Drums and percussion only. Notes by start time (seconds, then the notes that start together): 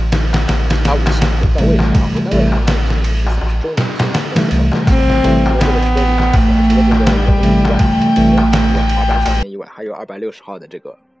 0.12 snare, ride
0.33 snare, ride, darbuka tek
0.48 snare, ride, darbuka tek
0.70 snare, ride, darbuka tek
0.85 snare, ride
1.06 snare, ride, darbuka tek
1.21 snare, ride, darbuka tek
1.43 kick, darbuka tek
1.58 ride
1.79 snare, darbuka tek
1.94 kick, ride, darbuka tek
2.17 ride, darbuka tek
2.31 ride
2.52 darbuka tek
2.67 snare, ride, darbuka tek
2.89 snare, darbuka tek
3.04 ride
3.27 darbuka tek
3.41 darbuka tek
3.63 darbuka tek
3.77 snare, ride
3.99 snare, ride, darbuka tek
4.14 snare, ride, darbuka tek
4.36 snare, ride, darbuka tek
4.51 ride
4.72 snare, darbuka tek
4.87 kick, ride, darbuka tek
5.08 snare, darbuka tek
5.24 snare, ride
5.46 darbuka tek
5.60 snare, ride, darbuka tek
5.81 ride, darbuka tek
5.97 ride
6.18 snare, darbuka tek
6.33 kick, ride, darbuka tek
6.54 darbuka tek
6.70 ride
6.91 snare, darbuka tek
7.07 snare, ride, darbuka tek
7.28 kick, darbuka tek
7.43 ride
7.65 snare, darbuka tek
7.79 kick, ride, darbuka tek
8.02 ride, darbuka tek
8.16 ride
8.38 darbuka tek
8.53 snare, ride, darbuka tek
8.74 snare, darbuka tek
8.89 ride
9.11 darbuka tek
9.25 ride, darbuka tek